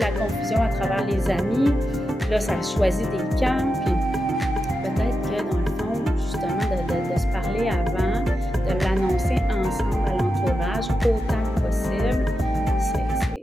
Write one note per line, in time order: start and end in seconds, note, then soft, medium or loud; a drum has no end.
0.00 0.55 A#2 medium
0.00 2.45 C3 medium
0.00 0.55 G3 medium
0.00 0.56 C4 medium
0.00 13.36 C4 medium
0.00 0.56 D4 medium
0.00 2.45 D4 medium
0.00 0.57 F4 medium
0.00 0.54 G4 medium
0.00 0.57 G4 medium
0.00 2.50 A4 medium
0.00 0.18 C5 medium
0.00 kick medium
0.00 clap medium
0.00 downlifter medium
0.00 shaker medium
0.16 0.28 D5 medium
0.16 cross-stick medium
0.16 shaker soft
0.29 0.86 F5 loud
0.29 high conga medium
0.29 low conga medium
0.29 shaker loud
0.44 shaker medium
0.55 0.78 A#2 medium
0.55 0.78 G3 medium
0.55 0.78 C4 medium
0.55 0.79 D4 medium
0.55 0.79 F4 medium
0.55 0.79 G4 medium
0.55 2.47 A4 medium
0.55 kick loud
0.55 low conga medium
0.55 shaker medium
0.71 shaker soft
0.82 1.72 A#2 medium
0.82 1.72 G3 medium
0.82 1.72 C4 medium
0.82 1.72 D4 medium
0.82 1.72 F4 medium
0.82 1.73 G4 medium
0.82 1.11 D5 medium
0.82 high conga medium
0.82 shaker medium
0.98 1.10 C4 medium
0.98 1.10 D4 medium
0.98 1.10 G4 medium
0.98 1.10 A4 medium
0.98 cross-stick loud
0.98 shaker medium
1.11 2.45 C5 medium
1.11 kick medium
1.11 shaker medium
1.26 cross-stick medium
1.26 high conga medium
1.26 shaker medium
1.38 cross-stick loud
1.38 low conga medium
1.38 shaker medium
1.54 high conga medium
1.54 shaker medium
1.66 1.80 C4 medium
1.66 1.80 D4 medium
1.66 1.80 G4 medium
1.66 1.80 A4 loud
1.66 kick loud
1.66 shaker medium
1.81 shaker soft
1.94 2.19 F5 medium
1.94 high conga medium
1.94 shaker loud
2.08 2.20 C4 medium
2.08 2.20 D4 medium
2.08 2.20 G4 medium
2.08 2.20 A4 medium
2.08 high conga medium
2.08 shaker medium
2.21 2.47 G5 medium
2.21 kick medium
2.21 clap medium
2.21 shaker medium
2.36 shaker medium
2.48 13.36 C3 medium
2.48 2.93 G3 loud
2.48 2.94 C4 medium
2.48 6.85 D#4 medium
2.48 2.94 D#4 medium
2.48 11.25 F4 medium
2.48 2.94 F4 medium
2.48 2.94 A4 loud
2.48 2.74 C6 medium
2.48 cross-stick loud
2.48 high conga medium
2.48 low conga medium
2.48 shaker loud
2.64 shaker medium
2.76 3.61 D#5 loud
2.76 kick loud
2.76 low conga medium
2.76 shaker medium
2.91 shaker soft
3.03 3.92 G3 medium
3.03 3.92 C4 medium
3.03 3.92 D#4 medium
3.03 3.93 F4 medium
3.03 3.93 G4 medium
3.03 high conga medium
3.03 shaker medium
3.18 3.30 D#4 medium
3.18 3.30 F4 medium
3.18 3.31 A4 medium
3.18 shaker medium
3.31 kick loud
3.31 shaker medium
3.46 cross-stick medium
3.46 high conga medium
3.46 shaker medium
3.59 4.71 G5 loud
3.59 low conga medium
3.59 shaker medium
3.74 high conga medium
3.74 shaker medium
3.86 4.00 D#4 medium
3.86 4.00 F4 medium
3.86 4.01 A4 loud
3.86 kick loud
3.86 shaker medium
4.01 shaker soft
4.14 cross-stick medium
4.14 high conga medium
4.14 shaker loud
4.29 4.40 D#4 medium
4.29 4.41 F4 medium
4.29 4.41 A4 medium
4.29 high conga medium
4.29 shaker medium
4.41 kick medium
4.41 clap medium
4.41 shaker medium
4.56 cross-stick medium
4.56 shaker soft
4.69 4.86 F5 medium
4.69 high conga medium
4.69 low conga medium
4.69 shaker loud
4.84 5.39 D#5 medium
4.84 shaker medium
4.95 5.18 G3 medium
4.95 5.19 C4 medium
4.95 5.19 D#4 medium
4.95 5.19 F4 medium
4.95 5.19 G4 medium
4.95 kick loud
4.95 low conga medium
4.95 shaker medium
5.11 shaker soft
5.23 6.12 G3 medium
5.23 6.12 C4 medium
5.23 6.12 D#4 medium
5.23 6.13 F4 medium
5.23 6.13 G4 medium
5.23 high conga medium
5.23 shaker medium
5.38 5.50 D#4 medium
5.38 5.51 F4 medium
5.38 5.51 A4 medium
5.38 cross-stick loud
5.38 shaker medium
5.51 kick loud
5.51 shaker medium
5.66 cross-stick loud
5.66 high conga medium
5.66 shaker medium
5.79 cross-stick loud
5.79 low conga medium
5.79 shaker medium
5.94 high conga medium
5.94 shaker medium
6.06 6.20 D#4 medium
6.06 6.21 F4 medium
6.06 6.21 A4 loud
6.06 kick loud
6.06 shaker medium
6.21 shaker soft
6.34 6.85 G5 loud
6.34 cross-stick medium
6.34 high conga medium
6.34 shaker loud
6.49 6.60 D#4 medium
6.49 6.61 F4 medium
6.49 6.61 A4 medium
6.49 high conga medium
6.49 shaker medium
6.61 kick medium
6.61 clap medium
6.61 shaker medium
6.77 shaker medium
6.88 7.34 A#3 medium
6.88 11.25 A#3 medium
6.88 7.34 C4 medium
6.88 7.34 D4 medium
6.88 7.34 F4 medium
6.88 7.35 A4 medium
6.88 7.95 F5 loud
6.88 cross-stick medium
6.88 high conga medium
6.88 low conga medium
6.88 shaker loud
7.04 shaker medium
7.16 7.61 G1 loud
7.16 kick loud
7.16 low conga medium
7.16 shaker medium
7.31 shaker medium
7.43 8.32 A#3 medium
7.43 8.32 C4 medium
7.43 8.33 D4 medium
7.43 8.33 F4 medium
7.43 8.33 G4 medium
7.43 high conga medium
7.43 shaker medium
7.58 7.95 F1 medium
7.58 7.71 A#3 medium
7.58 7.71 C4 medium
7.58 7.71 F4 medium
7.58 7.71 A4 medium
7.58 shaker medium
7.71 kick medium
7.71 shaker medium
7.86 cross-stick medium
7.86 high conga medium
7.86 shaker medium
7.99 8.48 G1 loud
7.99 8.25 F5 medium
7.99 low conga medium
7.99 shaker medium
8.14 high conga medium
8.14 shaker medium
8.26 8.41 A#3 loud
8.26 8.41 C4 medium
8.26 8.41 F4 medium
8.26 8.41 A4 loud
8.26 8.33 D5 medium
8.26 kick loud
8.26 shaker medium
8.41 shaker soft
8.54 8.79 G1 medium
8.54 8.98 C5 medium
8.54 cross-stick medium
8.54 high conga medium
8.54 shaker loud
8.69 8.81 A#3 medium
8.69 8.81 C4 medium
8.69 8.81 F4 medium
8.69 8.81 A4 medium
8.69 high conga medium
8.69 shaker medium
8.81 9.06 G1 loud
8.81 kick medium
8.81 clap medium
8.81 shaker medium
8.96 9.11 G5 medium
8.96 cross-stick medium
8.96 shaker soft
9.09 9.23 A#1 medium
9.09 9.66 F5 loud
9.09 high conga medium
9.09 low conga medium
9.09 shaker loud
9.24 9.35 C2 medium
9.24 shaker medium
9.36 9.75 G1 loud
9.36 9.59 A#3 medium
9.36 9.59 C4 medium
9.36 9.59 D4 medium
9.36 9.60 F4 medium
9.36 9.60 A4 medium
9.36 kick loud
9.36 low conga medium
9.36 shaker medium
9.52 shaker soft
9.63 10.52 A#3 medium
9.63 10.53 C4 medium
9.63 10.53 D4 medium
9.63 10.53 F4 medium
9.63 10.53 C5 medium
9.63 9.93 A#5 loud
9.63 high conga medium
9.63 shaker medium
9.79 10.15 G1 medium
9.79 9.91 A#3 medium
9.79 9.91 C4 medium
9.79 9.91 F4 medium
9.79 9.91 A4 medium
9.79 cross-stick loud
9.79 shaker medium
9.92 11.29 G5 loud
9.92 kick medium
9.92 shaker medium
10.07 cross-stick medium
10.07 high conga medium
10.07 shaker medium
10.19 10.48 G2 loud
10.19 cross-stick loud
10.19 low conga medium
10.19 shaker medium
10.34 high conga medium
10.34 shaker medium
10.46 10.85 G1 medium
10.46 10.61 A#3 loud
10.46 10.61 C4 medium
10.46 10.61 F4 medium
10.46 10.61 A4 loud
10.46 kick loud
10.46 shaker medium
10.62 shaker soft
10.74 high conga medium
10.74 shaker loud
10.89 11.01 G1 medium
10.89 11.01 A#3 medium
10.89 11.01 C4 medium
10.89 11.01 F4 medium
10.89 11.01 A4 medium
10.89 high conga medium
10.89 shaker medium
11.01 11.27 A#1 loud
11.01 kick medium
11.01 clap medium
11.01 shaker medium
11.17 shaker medium
11.28 11.54 A1 medium
11.28 13.36 G3 medium
11.28 11.74 A3 loud
11.28 11.74 C4 medium
11.28 11.74 D#4 medium
11.28 13.36 D#4 medium
11.28 11.75 G4 medium
11.28 11.37 G#4 medium
11.28 cross-stick medium
11.28 high conga medium
11.28 low conga medium
11.28 shaker loud
11.37 11.78 A4 loud
11.45 shaker medium
11.57 11.95 A1 loud
11.57 12.36 D#5 loud
11.57 kick loud
11.57 riser medium
11.57 low conga medium
11.57 shaker medium
11.72 shaker medium
11.83 12.72 A3 medium
11.83 12.73 C4 medium
11.83 12.73 D#4 medium
11.83 12.73 G4 medium
11.83 12.74 C5 medium
11.83 high conga medium
11.83 shaker medium
11.99 12.35 G1 medium
11.99 12.11 C4 medium
11.99 12.11 G4 medium
11.99 12.11 A4 medium
11.99 shaker medium
12.12 kick medium
12.12 shaker medium
12.27 cross-stick medium
12.27 high conga medium
12.27 shaker medium
12.39 12.89 A1 loud
12.39 13.36 G5 loud
12.39 low conga medium
12.39 shaker medium
12.54 high conga medium
12.54 shaker medium
12.67 12.81 C4 loud
12.67 12.81 G4 medium
12.67 12.81 A4 loud
12.67 kick loud
12.67 shaker medium
12.82 shaker soft
12.94 13.19 A1 medium
12.94 cross-stick medium
12.94 high conga medium
12.94 shaker medium
13.09 13.21 C4 medium
13.09 13.21 G4 medium
13.09 13.21 A4 medium
13.09 high conga medium
13.09 shaker medium
13.22 13.36 A1 medium
13.22 kick medium
13.22 clap medium
13.22 shaker medium